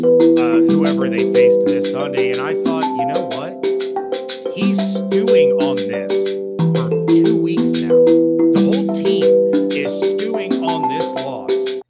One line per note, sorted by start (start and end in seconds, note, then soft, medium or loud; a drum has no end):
0.03 0.52 B4 medium
0.20 0.52 E4 medium
0.20 maracas medium
0.36 maracas medium
0.53 0.85 E4 medium
0.69 1.01 G3 medium
0.69 maracas medium
0.85 1.34 E5 medium
0.85 maracas medium
1.01 1.50 C5 medium
1.18 1.51 G4 medium
1.18 maracas medium
1.35 1.83 B4 medium
1.35 maracas medium
1.66 1.99 D4 medium
1.66 maracas medium
1.84 maracas medium
2.00 2.49 D5 medium
2.17 2.48 G4 medium
2.17 maracas medium
2.33 maracas medium
2.50 2.82 G4 medium
2.65 2.98 C4 medium
2.65 maracas medium
2.81 3.31 A5 medium
2.81 maracas medium
2.99 3.47 F5 medium
3.14 3.48 C5 medium
3.14 maracas medium
3.31 3.80 E5 medium
3.31 maracas medium
3.64 3.96 G4 medium
3.64 maracas medium
3.80 maracas medium
3.96 4.45 G5 medium
4.12 4.44 C5 medium
4.12 maracas medium
4.29 maracas medium
4.45 4.78 C5 medium
4.61 4.94 G3 medium
4.61 maracas medium
4.78 5.27 E5 medium
4.78 maracas medium
4.95 5.44 C5 medium
5.11 5.44 G4 medium
5.11 maracas medium
5.27 5.77 B4 medium
5.27 maracas medium
5.60 5.93 D4 medium
5.60 maracas medium
5.77 maracas medium
5.93 6.42 D5 medium
6.10 6.42 G4 medium
6.10 maracas medium
6.26 maracas medium
6.59 6.91 E3 medium
6.59 maracas medium
6.75 7.24 C5 medium
6.75 maracas medium
6.91 7.40 A4 medium
7.08 7.40 E4 medium
7.08 maracas medium
7.24 7.73 G4 medium
7.24 maracas medium
7.57 7.90 B3 medium
7.57 maracas medium
7.74 maracas medium
7.90 8.39 B4 medium
8.07 8.38 E4 medium
8.07 maracas medium
8.39 8.72 E4 medium
8.56 8.88 G3 medium
8.56 maracas medium
8.72 maracas medium
8.89 9.37 E5 medium
9.05 9.37 G4 medium
9.05 maracas medium
9.21 9.70 B4 medium
9.21 maracas medium
9.53 9.86 D4 medium
9.53 maracas medium
9.70 maracas medium
9.85 10.34 D5 medium
10.02 10.35 G4 medium
10.02 maracas medium
10.19 maracas medium
10.34 10.67 E5 medium
10.51 10.83 C4 medium
10.51 maracas medium
10.67 10.82 A5 medium
10.67 maracas medium
10.83 11.32 A5 medium
11.00 11.33 C5 medium
11.00 maracas medium
11.16 11.65 E5 medium
11.16 maracas medium
11.49 11.81 G4 medium
11.49 maracas medium
11.66 maracas medium